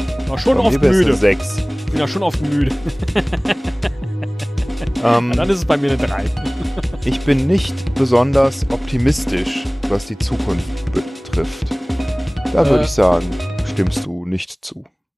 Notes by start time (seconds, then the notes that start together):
Already playing: B1
0.08 D#5, kick, closed hi-hat
0.18 snare
0.27 kick, closed hi-hat
0.37 D#4 F#4 G#4 B4 F#5, kick
0.45 F#5, snare, closed hi-hat
0.56 snare
0.64 G#1 D#5, snare, closed hi-hat
0.75 D#5
0.83 kick, closed hi-hat
1.02 G#1, closed hi-hat
1.12 snare
1.21 closed hi-hat
1.31 snare
1.40 G#2 D#5, closed hi-hat
1.50 D#5
1.58 kick, closed hi-hat
1.69 snare
1.78 closed hi-hat
1.88 kick
1.96 snare, closed hi-hat
2.06 snare
2.14 closed hi-hat
2.34 kick, closed hi-hat
2.43 snare
2.52 closed hi-hat
2.61 F#1, kick
2.70 snare, closed hi-hat
2.81 snare
2.89 closed hi-hat
2.99 B1, closed hi-hat
3.08 G#1, kick, closed hi-hat
3.18 snare
3.27 kick, closed hi-hat
3.37 kick
3.45 snare, closed hi-hat
3.56 snare
3.64 G#1, snare, closed hi-hat
3.82 kick, closed hi-hat
4.02 G#2
4.39 closed hi-hat
4.58 F#1, kick, closed hi-hat
4.68 snare
4.77 closed hi-hat
4.87 kick
4.95 snare, closed hi-hat
5.05 snare
5.14 closed hi-hat
5.33 E1, kick, closed hi-hat
5.43 snare
5.52 closed hi-hat
5.62 kick
5.70 snare, closed hi-hat
5.79 snare
5.88 B1, snare, closed hi-hat
5.99 D#5, snare, closed hi-hat
6.08 D#5, kick, closed hi-hat
6.18 snare
6.26 kick, closed hi-hat
6.37 C#4 E4 F#4 B4 F#5, kick
6.45 F#5, snare, closed hi-hat
6.56 snare
6.64 F#1, snare, closed hi-hat
6.83 kick, closed hi-hat
7.02 F#1, closed hi-hat
7.12 snare
7.20 closed hi-hat
7.31 snare
7.39 F#2, closed hi-hat
7.58 kick, closed hi-hat
7.69 snare
7.78 closed hi-hat
7.87 kick
7.96 snare, closed hi-hat
8.05 snare
8.15 closed hi-hat
8.33 kick, closed hi-hat
8.44 snare
8.52 closed hi-hat
8.62 E1, kick
8.70 snare, closed hi-hat
8.81 snare
8.90 closed hi-hat
8.99 B1, closed hi-hat
9.08 F#1, kick, closed hi-hat
9.18 snare
9.27 snare, closed hi-hat
9.37 snare, closed hi-hat
9.46 snare, closed hi-hat
9.55 snare, closed hi-hat
9.65 F#1, snare, closed hi-hat
9.83 snare, closed hi-hat
9.93 snare
10.02 closed hi-hat
10.20 B1, kick, closed hi-hat
10.31 snare
10.39 snare, closed hi-hat
10.49 snare, closed hi-hat
10.59 G#1, kick, closed hi-hat
10.68 snare
10.77 closed hi-hat
10.87 kick
10.95 snare, closed hi-hat
11.06 snare
11.15 closed hi-hat
11.33 F#1, kick, closed hi-hat
11.43 snare
11.53 closed hi-hat
11.62 kick
11.71 snare, closed hi-hat
11.81 snare
11.89 B1, snare, closed hi-hat
11.99 D#5, snare, closed hi-hat
12.08 D#5, kick, closed hi-hat
12.18 snare
12.27 kick, closed hi-hat
12.37 D#4 F#4 G#4 B4 F#5, kick
12.45 F#5, snare, closed hi-hat
12.56 snare
12.64 G#1 D#5, snare, closed hi-hat
12.75 D#5
12.83 kick, closed hi-hat
13.02 G#1, closed hi-hat
13.12 snare
13.21 closed hi-hat
13.31 snare
13.39 G#2 D#5, closed hi-hat
13.50 D#5
13.59 kick, closed hi-hat
13.68 snare
13.77 closed hi-hat
13.87 kick
13.95 snare, closed hi-hat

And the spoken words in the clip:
War schon Bei oft mir es eine müde. sechs. Ich bin ja schon oft müde. Ähm, Dann ist es bei mir eine 3. ich bin nicht besonders optimistisch, was die Zukunft betrifft. Da würde Äh. ich sagen, stimmst du nicht zu.